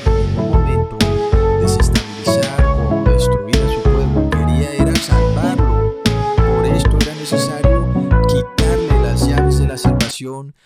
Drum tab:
SD |------o----ro--o|------o----r---o|------o----ro---|------o----r---o|
BD |o--o----o--o----|o--o--o-o-------|o--o----o--o----|o--o--o-o-------|